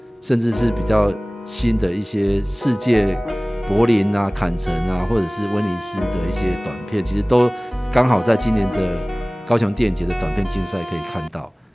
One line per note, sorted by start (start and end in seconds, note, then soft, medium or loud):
0.00 0.50 D#3 medium
0.00 0.51 D#4 medium
0.00 0.52 F4 medium
0.00 0.53 F#4 medium
0.00 0.53 A#4 medium
0.52 3.23 G#3 medium
0.52 3.24 D#4 medium
0.52 3.25 F#4 medium
0.56 1.08 G#1 loud
0.56 2.24 A#4 medium
0.56 2.25 B4 medium
1.59 1.84 G#1 medium
2.27 2.52 F#1 loud
2.61 2.80 G#4 medium
2.61 2.80 B4 medium
2.82 2.95 B4 medium
2.82 2.93 D#5 medium
2.94 3.21 F1 loud
2.94 3.12 D#5 medium
2.94 3.12 F#5 medium
3.13 3.47 D#5 medium
3.13 3.47 F#5 medium
3.25 5.96 D#3 medium
3.25 5.96 D#4 medium
3.25 5.97 F5 medium
3.29 3.80 D#1 loud
3.29 5.98 F#3 medium
3.29 3.60 D#4 loud
3.29 5.99 A#4 medium
3.63 4.14 F#4 medium
4.31 5.16 F1 medium
4.66 4.96 F#4 medium
4.99 5.97 F4 medium
5.97 8.68 G#3 medium
5.97 8.69 D#4 medium
5.97 6.32 D#4 loud
5.97 8.70 F#4 medium
6.02 6.53 G#1 loud
6.02 7.69 A#4 medium
6.02 7.70 B4 medium
6.36 6.87 F#4 medium
7.04 7.30 G#1 medium
7.38 7.69 F#4 medium
7.71 7.98 F#1 loud
7.71 8.70 B3 medium
8.06 8.26 G#4 medium
8.06 8.26 B4 medium
8.27 8.40 B4 medium
8.27 8.38 D#5 medium
8.39 8.66 F1 loud
8.39 8.58 D#5 medium
8.39 8.57 F#5 medium
8.59 8.92 D#5 medium
8.59 8.92 F#5 medium
8.70 11.28 D#3 medium
8.70 11.28 D#4 medium
8.70 11.28 F5 medium
8.74 9.26 D#1 loud
8.74 11.28 F#3 medium
8.74 9.05 D#4 loud
8.74 11.28 A#4 medium
9.08 9.59 F#4 medium
9.77 10.61 F1 medium
10.10 10.41 F#4 medium
10.45 11.28 F4 medium